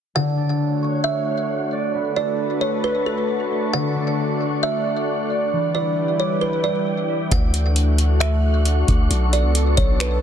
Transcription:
0.15 1.99 D3 loud
0.15 5.48 A3 medium
0.15 7.27 D4 medium
0.15 5.48 D4 medium
0.15 5.48 F#4 medium
0.15 5.48 A4 medium
0.15 1.92 C#5 medium
0.15 1.92 F#5 medium
0.15 0.57 F#5 loud
0.37 2.16 D4 medium
0.82 2.08 C#6 medium
1.04 1.90 E5 medium
1.72 2.67 D5 medium
1.94 5.05 B3 medium
1.94 3.72 B4 medium
1.94 3.72 A5 medium
1.94 5.49 C#6 medium
2.16 3.95 D4 medium
2.16 2.59 D5 medium
2.61 2.82 C#5 medium
2.61 3.79 C#5 medium
2.84 3.05 B4 medium
3.06 3.69 A4 medium
3.51 5.56 B4 medium
3.73 5.57 D3 loud
3.73 7.28 D5 medium
3.73 5.50 F#5 medium
3.73 4.15 F#5 loud
3.95 6.75 D4 medium
4.41 5.67 C#6 medium
4.63 5.48 E5 medium
5.30 7.15 D5 medium
5.52 7.36 E3 medium
5.52 7.30 G3 medium
5.52 7.30 E4 medium
5.52 7.30 B4 medium
5.52 7.29 D5 medium
5.52 7.29 G5 medium
5.75 8.36 E4 medium
5.75 6.17 D5 medium
6.19 6.41 C#5 medium
6.19 7.41 D6 medium
6.41 6.63 B4 medium
6.64 7.27 D5 medium
7.09 8.82 E5 medium
7.31 8.84 D2 loud
7.31 9.09 A3 medium
7.31 10.22 D4 medium
7.31 10.22 F#4 medium
7.31 10.22 A4 medium
7.31 9.09 F#5 medium
7.31 7.74 F#5 loud
7.31 10.22 C#6 medium
7.31 kick loud
7.31 closed hi-hat medium
7.54 closed hi-hat medium
7.76 closed hi-hat medium
7.98 closed hi-hat medium
8.20 9.06 E5 medium
8.20 finger snap loud
8.20 closed hi-hat medium
8.65 closed hi-hat medium
8.88 9.10 D2 loud
8.88 kick loud
8.88 closed hi-hat medium
9.10 9.46 B1 loud
9.10 10.22 B3 medium
9.10 10.22 A5 medium
9.10 closed hi-hat medium
9.33 9.75 D5 medium
9.33 closed hi-hat medium
9.44 9.76 C#2 medium
9.55 closed hi-hat medium
9.77 10.21 B1 loud
9.77 9.99 C#5 medium
9.77 kick medium
9.77 closed hi-hat medium
10.00 10.22 B4 medium
10.00 finger snap loud
10.00 closed hi-hat medium

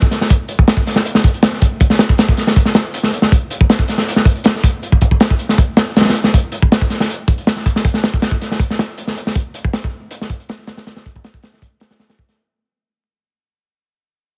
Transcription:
0.02 kick loud
0.11 snare soft
0.11 closed hi-hat medium
0.21 snare soft
0.30 kick loud
0.30 closed hi-hat medium
0.48 closed hi-hat medium
0.59 kick loud
0.68 snare loud
0.68 closed hi-hat loud
0.77 kick loud
0.87 snare soft
0.87 closed hi-hat medium
0.96 snare medium
1.06 closed hi-hat medium
1.15 snare medium
1.24 kick medium
1.24 closed hi-hat medium
1.34 closed hi-hat soft
1.43 snare loud
1.43 closed hi-hat medium
1.53 snare soft
1.62 kick loud
1.62 closed hi-hat medium
1.80 kick loud
1.80 closed hi-hat medium
1.90 snare medium
1.99 snare loud
1.99 closed hi-hat medium
2.09 kick loud
2.18 snare loud
2.18 closed hi-hat medium
2.29 kick loud
2.37 snare soft
2.37 closed hi-hat medium
2.47 snare medium
2.56 kick loud
2.56 closed hi-hat medium
2.65 snare soft
2.75 snare loud
2.75 closed hi-hat medium
2.94 closed hi-hat medium
3.03 snare soft
3.13 closed hi-hat medium
3.22 snare medium
3.32 kick loud
3.32 closed hi-hat loud
3.50 closed hi-hat medium
3.61 kick loud
3.70 snare loud
3.70 closed hi-hat medium
3.79 kick medium
3.88 snare soft
3.88 closed hi-hat medium
3.98 snare medium
4.08 closed hi-hat medium
4.16 snare medium
4.25 kick loud
4.25 closed hi-hat medium
4.35 closed hi-hat soft
4.44 snare loud
4.44 closed hi-hat medium
4.56 snare soft
4.64 kick loud
4.64 closed hi-hat medium
4.83 closed hi-hat medium
4.92 kick medium
5.01 kick loud
5.01 closed hi-hat medium
5.11 kick medium
5.20 snare loud
5.20 closed hi-hat medium
5.30 kick medium
5.39 closed hi-hat medium
5.49 snare soft
5.58 kick loud
5.58 closed hi-hat medium
5.77 snare loud
5.77 closed hi-hat medium
5.96 snare medium
5.96 closed hi-hat medium
6.01 snare medium
6.01 closed hi-hat medium
6.05 snare medium
6.05 closed hi-hat medium
6.09 snare medium
6.09 closed hi-hat medium
6.15 closed hi-hat medium
6.24 snare medium
6.34 kick loud
6.34 closed hi-hat loud
6.52 closed hi-hat medium
6.62 kick medium
6.72 snare loud
6.72 closed hi-hat medium
6.81 kick medium
6.90 snare soft
6.90 closed hi-hat medium
7.00 snare medium
7.10 closed hi-hat medium
7.28 kick loud
7.28 closed hi-hat medium
7.38 closed hi-hat soft
7.47 snare loud
7.47 closed hi-hat medium
7.56 snare soft
7.66 kick medium
7.66 closed hi-hat medium
7.76 snare medium
7.85 kick loud
7.85 closed hi-hat medium
7.94 snare medium
8.03 snare loud
8.03 closed hi-hat medium
8.14 kick loud
8.22 snare loud
8.22 closed hi-hat medium
8.31 kick medium
8.41 snare soft
8.41 closed hi-hat medium
8.51 snare soft
8.60 kick loud
8.60 closed hi-hat medium
8.70 snare medium
8.79 snare loud
8.79 closed hi-hat medium
8.98 closed hi-hat medium
9.07 snare soft
9.17 closed hi-hat medium
9.27 snare medium
9.35 kick loud
9.35 closed hi-hat medium
9.54 closed hi-hat medium
9.65 kick loud
9.73 snare loud
9.73 closed hi-hat medium
9.84 kick loud
10.11 closed hi-hat loud
10.21 snare medium
10.30 kick medium
10.30 closed hi-hat medium
10.40 closed hi-hat soft
10.49 snare loud
10.49 closed hi-hat medium
10.59 snare soft
10.67 snare loud
10.67 closed hi-hat medium
10.77 snare loud
10.77 closed hi-hat medium
10.87 snare loud
10.87 closed hi-hat medium
10.96 snare loud
10.96 closed hi-hat medium
11.06 kick loud
11.06 closed hi-hat medium
11.16 kick loud
11.24 snare loud
11.24 closed hi-hat medium
11.34 kick loud
11.43 snare loud
11.43 closed hi-hat medium
11.54 snare medium
11.62 kick loud
11.62 closed hi-hat medium
11.80 snare loud
11.80 closed hi-hat medium
11.90 snare loud
11.90 closed hi-hat medium
11.99 snare loud
11.99 closed hi-hat medium
12.09 snare loud
12.09 closed hi-hat medium
12.19 kick loud
12.28 snare soft
12.28 closed hi-hat medium

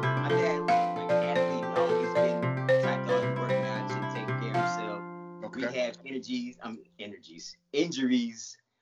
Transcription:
0.00 0.34 C3 medium
0.00 0.34 G3 medium
0.00 0.35 E4 medium
0.00 1.41 F4 medium
0.00 1.18 G4 medium
0.00 0.96 A4 medium
0.00 0.42 C5 medium
0.00 0.33 D5 medium
0.17 1.85 D4 medium
0.29 1.09 F3 medium
0.29 0.71 A4 medium
0.42 1.61 C5 medium
0.68 1.35 C4 medium
0.68 1.42 B4 medium
0.68 1.09 F5 loud
0.96 1.22 A4 medium
1.09 1.75 F3 medium
1.09 1.21 D5 medium
1.23 1.49 A4 medium
1.36 3.16 C4 medium
1.36 1.73 C5 loud
1.49 1.89 A4 medium
1.63 2.57 G4 medium
1.76 2.15 F3 medium
1.76 1.89 B4 medium
1.89 2.01 A4 medium
1.89 3.21 A4 medium
2.03 3.22 C5 medium
2.15 2.46 F3 medium
2.15 2.70 D5 medium
2.42 3.21 C3 medium
2.57 3.98 G4 medium
2.69 3.09 C5 medium
2.83 3.47 G3 medium
2.83 3.42 F4 medium
3.09 3.36 E4 medium
3.09 3.49 B4 medium
3.22 3.88 C3 medium
3.36 3.62 E4 medium
3.49 4.58 G3 medium
3.49 4.24 C5 medium
3.63 4.02 E4 medium
3.75 5.43 D4 medium
3.90 4.27 C3 medium
4.02 4.60 E4 medium
4.15 5.56 G4 medium
4.28 4.58 C3 medium
4.54 7.76 F3 medium
4.54 7.72 F5 medium
4.58 7.80 F4 medium
4.63 7.84 F5 medium

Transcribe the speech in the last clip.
My dad was a like an athlete. He always been the type to always be working out and shit, taking care of himself. Okay. We have energies, um, energies, injuries